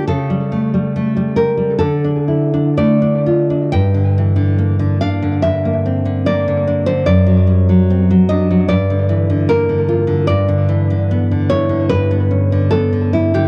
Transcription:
\new Staff \with { instrumentName = "Nylon-string guitar" } { \time 4/4 \key g \dorian \tempo 4 = 73 << { a'4. bes'8 a'4 d''4 | g''4. f''8 e''4 d''8. c''16 | d''4. ees''8 d''4 bes'4 | \key e \dorian d''4. cis''8 b'4 a'8. g'16 | } \\ { cis16 g16 a16 g16 a16 g16 g'16 g16 d16 d'16 e'16 d'16 a16 d'16 f'16 d'16 | g,16 d16 e16 d16 bes16 d16 d'16 d16 g,16 bes16 c'16 d16 bes16 d16 d'16 d16 | fis,16 fis16 g16 fis16 c'16 fis16 d'16 fis16 g,16 d16 e16 d16 bes16 d16 f'16 d16 | g,16 d16 e16 d16 b16 d16 e'16 d16 g,16 b16 cis'16 d16 b16 d16 e'16 d16 | } >> }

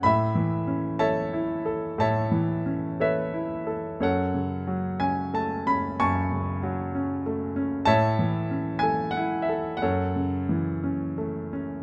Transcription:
<<
  \new Staff \with { instrumentName = "Grand piano" } { \time 6/8 \key fis \minor \tempo 4. = 60 << { b''4 r8 a''4. | a''4. e''4 r8 | fis''4. gis''8 a''8 b''8 | cis'''2 r4 |
a''4. gis''8 fis''8 e''8 | fis''2 r4 | } \\ { e''4. <cis'' e''>4. | <cis'' e''>4. <b' cis''>4. | <a' cis''>4. r4. | <gis'' a''>2 r4 |
<cis'' e''>4. r4. | <a' cis''>2 r4 | } >> }
  \new Staff \with { instrumentName = "Grand piano" } { \time 6/8 \key fis \minor a,8 e8 cis'8 a'8 e'8 a'8 | a,8 e8 cis'8 a'8 e'8 a'8 | fis,8 cis8 fis8 cis'8 a8 cis'8 | fis,8 cis8 fis8 cis'8 a8 cis'8 |
a,8 e8 cis'8 a'8 e'8 a'8 | fis,8 cis8 e8 cis'8 a8 cis'8 | }
>>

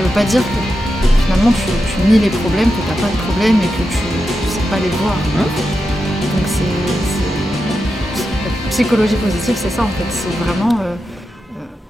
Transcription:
<<
  \new Staff \with { instrumentName = "Lead electric guitar" } { \time 4/4 \key c \minor \tempo 4 = 185 <g' g''>4 <bes' bes''>8. <aes' aes''>16 <bes' bes''>4 <c'' c'''>8 <d'' d'''>8~ | <d'' d'''>2~ <d'' d'''>8 r4. | <bes' bes''>8 <aes' aes''>8 <g' g''>8 <f' f''>8 <bes' bes''>4. r8 | <aes' aes''>2 <c'' c'''>8 <c'' c'''>8 <bes' bes''>8 <d' d''>16 <ees' ees''>16~ |
<ees' ees''>4 <g' g''>8 <g' g''>2~ <g' g''>8~ | <g' g''>2. r8 <d' d''>16 <ees' ees''>16~ | <ees' ees''>4 <g' g''>8 <c'' c'''>2~ <c'' c'''>8~ | <c'' c'''>2. r4 |
r1 | }
  \new Staff \with { instrumentName = "Distorted electric guitar" } { \clef bass \time 4/4 \key c \minor <c g c'>8 <c g c'>8 <c g c'>8 <c g c'>8 <c g c'>8 <c g c'>8 <c g c'>8 <c g c'>8 | <c g c'>8 <c g c'>8 <c g c'>8 <c g c'>8 <c g c'>8 <c g c'>8 <f, c f>8 <g, d g>8 | <f, c f>8 <f, c f>8 <f, c f>8 <f, c f>8 <f, c f>8 <f, c f>8 <f, c f>8 <f, c f>8 | <f, c f>8 <f, c f>8 <f, c f>8 <f, c f>8 <f, c f>8 <f, c f>8 <f, c f>8 <g, d g>8 |
<g, d g>8 <g, d g>8 <g, d g>8 <g, d g>8 <g, d g>8 <g, d g>8 <g, d g>8 <g, d g>8 | <g, d g>8 <g, d g>8 <g, d g>8 <g, d g>8 <g, d g>8 <g, d g>8 <g, d g>8 <g, d g>8 | <c g c'>8 <c g c'>8 <c g c'>8 <c g c'>8 <c g c'>8 <c g c'>8 <c g c'>8 <c g c'>8 | <c g c'>8 <c g c'>8 <c g c'>8 <c g c'>8 <c g c'>8 <c g c'>8 <c g c'>8 <c g c'>8 |
<c g c'>8 r2. r8 | }
  \new Staff \with { instrumentName = "Distorted electric guitar" } { \clef bass \time 4/4 \key c \minor <c g c'>8 <c g c'>8 <c g c'>8 <c g c'>8 <c g c'>8 <c g c'>8 <c g c'>8 <c g c'>8 | <c g c'>8 <c g c'>8 <c g c'>8 <c g c'>8 <c g c'>8 <c g c'>8 <f, c f>8 <g, d g>8 | <f, c f>8 <f, c f>8 <f, c f>8 <f, c f>8 <f, c f>8 <f, c f>8 <f, c f>8 <f, c f>8 | <f, c f>8 <f, c f>8 <f, c f>8 <f, c f>8 <f, c f>8 <f, c f>8 <f, c f>8 <g, d g>8 |
<g, d g>8 <g, d g>8 <g, d g>8 <g, d g>8 <g, d g>8 <g, d g>8 <g, d g>8 <g, d g>8 | <g, d g>8 <g, d g>8 <g, d g>8 <g, d g>8 <g, d g>8 <g, d g>8 <g, d g>8 <g, d g>8 | <c g c'>8 <c g c'>8 <c g c'>8 <c g c'>8 <c g c'>8 <c g c'>8 <c g c'>8 <c g c'>8 | <c g c'>8 <c g c'>8 <c g c'>8 <c g c'>8 <c g c'>8 <c g c'>8 <c g c'>8 <c g c'>8 |
<c g c'>8 r2. r8 | }
  \new Staff \with { instrumentName = "Picked electric bass" } { \clef bass \time 4/4 \key c \minor c,8 c,8 c,8 c,8 c,4 g,,4 | c,8 c,8 c,8 c,8 c,4 f,,8 g,,8 | f,,8 f,,8 f,,8 f,,8 f,,4 c,4 | f,,8 f,,8 f,,8 f,,8 f,,4 fis,,8 g,,8 |
g,,8 g,,8 g,,8 g,,8 g,,4 d,4 | g,,8 g,,8 g,,8 g,,8 g,,4 d,4 | c,8 c,8 c,8 c,8 c,8 c,8 c,8 c,8 | c,8 c,8 c,8 c,8 c,8 c,8 c,8 c,8 |
c,8 r2. r8 | }
  \new DrumStaff \with { instrumentName = "Drums" } \drummode { \time 4/4 <cymc bd>8 cymc8 <cymc sn>8 <cymc bd>8 <cymc bd>8 cymc8 <cymc sn>8 <cymc bd>8 | <cymc bd>8 cymc8 <cymc sn>8 <cymc bd>8 <cymc bd>8 cymc8 <cymc sn>8 <cymc bd>8 | <cymc bd>8 cymc8 <cymc sn>8 <cymc bd>8 <cymc bd>8 cymc8 <cymc sn>8 <cymc bd>8 | <cymc bd>8 cymc8 <cymc sn>8 <cymc bd>8 <cymc bd>8 cymc8 <cymc sn>8 <cymc bd>8 |
<cymc bd>8 cymc8 <cymc sn>8 <cymc bd>8 <cymc bd>8 cymc8 <cymc sn>8 <cymc bd>8 | <cymc bd>8 cymc8 <cymc sn>8 <cymc bd>8 <cymc bd>8 cymc8 sn8 sn8 | <hho bd>8 bd8 <hho sn>8 bd8 <hho bd>8 bd8 <hho sn>4 | <hho bd>8 bd8 <hho sn>8 bd8 <hho bd>8 bd8 sn8 sn8 |
<bd sn>4 r4 r4 r4 | }
>>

